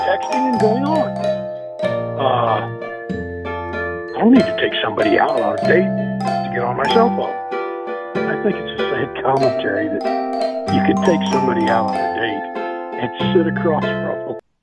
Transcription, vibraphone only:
0.00 1.90 C5 loud
1.83 3.13 A#4 medium
3.10 3.47 A4 medium
3.46 3.74 F4 medium
3.73 4.10 A4 medium
4.09 4.34 A#4 medium
4.35 6.96 A4 medium
6.88 8.18 B4 medium
8.16 8.80 A4 medium
8.78 9.43 G4 medium
9.40 11.26 A#4 medium
11.31 11.96 C5 medium
11.93 12.52 A4 medium
12.57 13.87 F4 medium
13.83 14.39 A4 medium

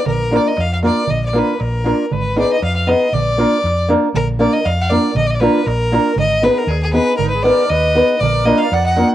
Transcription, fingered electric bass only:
0.07 0.37 A#1 medium
0.58 0.88 F2 medium
1.10 1.40 A#1 medium
1.60 1.91 A#1 medium
2.12 2.42 G#1 medium
2.62 2.93 F2 medium
3.13 3.43 A#1 medium
3.64 3.94 F2 medium
4.14 4.45 A#1 medium
4.66 4.96 F2 medium
5.15 5.46 A#1 medium
5.66 5.97 A#1 loud
6.16 6.47 G#1 medium
6.67 6.98 D#2 medium
7.19 7.49 G#1 medium
7.70 8.00 D#2 medium
8.21 8.51 A#1 medium
8.72 9.02 F2 medium

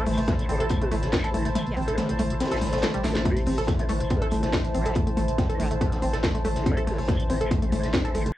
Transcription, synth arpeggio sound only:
0.06 0.16 A3 medium
0.18 0.21 A3 medium
0.28 0.31 A3 loud
0.49 0.53 C4 medium
0.60 0.66 A4 loud
0.70 0.80 A3 medium
0.81 0.85 A3 medium
0.92 0.95 A3 loud
1.13 1.17 C4 medium
1.24 1.30 A4 loud
1.34 1.43 A3 medium
1.45 1.49 A3 medium
1.55 1.59 A3 loud
1.77 1.80 C4 medium
1.88 1.93 A4 loud
1.98 2.07 A3 medium
2.09 2.12 A3 medium
2.19 2.23 A3 loud
2.40 2.44 C4 medium
2.52 2.57 A4 loud
2.73 2.79 A3 medium
2.83 2.92 A3 loud
2.94 3.03 G3 loud
3.04 3.14 A3 medium
3.15 3.21 A3 medium
3.26 3.29 A3 loud
3.47 3.51 C4 medium
3.58 3.64 A4 loud
3.68 3.77 A3 medium
3.79 3.83 A3 medium
3.89 3.93 A3 loud
4.11 4.14 C4 medium
4.22 4.27 A4 loud
4.32 4.41 A3 medium
4.43 4.46 A3 medium
4.53 4.57 A3 loud
4.74 4.78 C4 medium
4.86 4.91 A4 loud
4.96 5.05 A3 medium
5.07 5.10 A3 medium
5.17 5.21 A3 loud
5.38 5.42 C4 medium
5.49 5.55 A4 loud
5.60 5.69 A3 medium
5.71 5.74 A3 medium
5.81 5.85 A3 loud
6.02 6.06 C4 medium
6.13 6.19 A4 loud
6.23 6.33 A3 medium
6.34 6.38 A3 medium
6.45 6.48 A3 loud
6.66 6.70 C4 medium
6.77 6.83 A4 loud
6.87 6.96 A3 medium
6.98 7.02 A3 medium
7.08 7.12 A3 loud
7.30 7.33 C4 medium
7.41 7.47 A4 loud
7.51 7.60 A3 medium
7.62 7.66 A3 medium
7.72 7.76 A3 loud
7.94 7.97 C4 medium
8.05 8.10 A4 loud
8.15 8.24 A3 medium
8.26 8.29 A3 medium

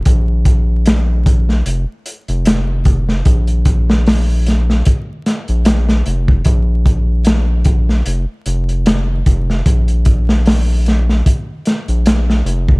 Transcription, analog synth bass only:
0.06 1.63 A#1 loud
1.66 1.85 F1 medium
2.29 3.23 F1 loud
3.26 4.83 A#1 loud
5.49 6.03 A#1 loud
6.07 6.42 F1 loud
6.46 8.02 A#1 loud
8.06 8.26 F1 loud
8.46 9.23 F1 loud
9.27 9.62 F1 loud
9.66 11.22 A#1 loud
11.89 12.43 A#1 medium
12.45 12.80 F1 loud

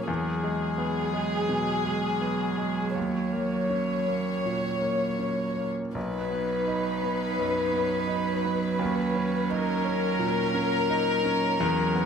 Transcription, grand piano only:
0.00 0.10 A#2 soft
0.00 0.10 A#3 soft
0.00 0.11 C#4 soft
0.07 1.45 E2 medium
0.43 1.00 G#3 soft
0.78 1.35 B3 soft
1.14 1.71 G#3 soft
1.49 2.07 B2 soft
1.85 2.44 G#3 soft
2.21 2.81 B3 soft
2.57 2.95 G#3 soft
2.95 4.41 D#2 soft
3.33 3.93 A#3 soft
3.70 4.30 C#4 soft
4.08 4.68 A#3 soft
4.46 5.05 A#2 soft
4.82 5.42 A#3 soft
5.19 5.80 C#4 soft
5.57 5.95 A#3 soft
5.95 7.35 B1 medium
6.30 6.89 B3 soft
6.67 7.25 D#4 soft
7.03 7.60 B3 soft
7.39 7.95 F#2 soft
7.73 8.30 B3 soft
8.08 8.65 D#4 soft
8.45 8.80 B3 soft
8.79 10.15 D#2 medium
9.15 9.71 C#4 medium
9.50 10.06 D#4 medium
9.84 10.41 C#4 medium
10.19 10.76 A#2 medium
10.54 11.11 C#4 medium
10.89 11.46 D#4 medium
11.25 11.60 C#4 medium
11.60 12.05 E2 medium
11.95 12.05 B3 medium

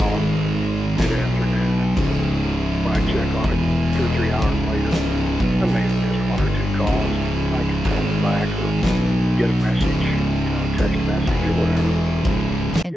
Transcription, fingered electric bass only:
0.00 0.94 G#1 loud
0.98 1.93 B1 loud
1.97 3.40 C#1 loud
3.44 4.38 E1 loud
4.42 5.36 C#1 medium
5.40 6.34 B1 loud
6.38 6.84 G1 loud
6.87 7.81 C#1 loud
7.85 8.79 G#1 loud
8.83 9.77 B1 loud
9.80 11.23 C#1 loud
11.27 12.21 E1 loud
12.25 12.70 C#1 loud
12.73 12.83 G#1 loud

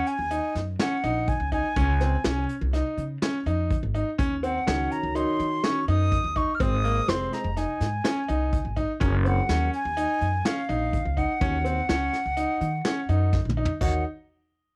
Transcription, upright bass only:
0.19 0.38 D#2 medium
0.55 0.74 F#2 medium
1.04 1.32 A#1 medium
1.40 1.59 C#2 medium
1.76 2.15 C#2 loud
2.25 2.44 C2 medium
2.61 2.80 C2 medium
2.98 3.17 C#3 medium
3.46 3.75 F2 medium
3.83 4.02 G#1 medium
4.19 4.57 D#2 medium
4.67 4.86 C#2 medium
5.03 5.22 C#2 medium
5.40 5.59 D#3 medium
5.88 6.17 F#2 medium
6.24 6.43 D#2 medium
6.60 6.98 G#1 loud
7.08 7.27 F1 medium
7.44 7.63 F1 medium
7.81 8.00 G#2 medium
8.29 8.58 C2 medium
8.65 8.84 G#1 medium
9.01 9.39 F#1 loud
9.49 9.68 D#2 medium
9.85 10.04 D#2 medium
10.21 10.40 F#2 medium
10.69 10.98 A#1 medium
11.05 11.24 C#2 medium
11.41 11.79 D#2 loud
11.89 12.08 C#2 medium
12.26 12.44 C#2 medium
12.61 12.80 D#3 medium
13.09 13.37 F#2 medium
13.45 13.64 A#1 medium
13.81 14.03 D#2 medium

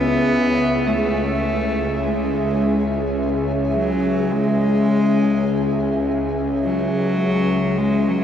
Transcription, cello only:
0.00 0.88 B3 loud
0.87 2.05 A3 medium
2.04 3.17 G#3 medium
3.73 4.33 F#3 medium
4.32 6.05 G#3 loud
6.64 7.80 F#3 loud
7.78 8.10 G#3 loud
8.08 8.23 F#3 medium

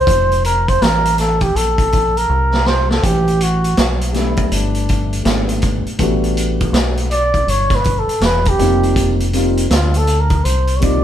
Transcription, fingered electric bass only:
0.07 0.77 F1 loud
0.82 1.52 A1 loud
1.55 2.26 A#1 medium
2.29 3.00 C2 medium
3.03 3.74 A1 loud
3.78 4.48 B1 medium
4.52 5.22 G1 medium
5.25 5.83 G#1 loud
5.86 muted fingered electric bass stroke medium
5.99 6.70 A1 loud
6.73 7.44 B1 loud
7.47 8.05 G1 medium
8.20 8.56 E1 medium
8.59 9.66 F1 loud
9.70 10.40 D2 loud
10.45 11.04 C2 medium

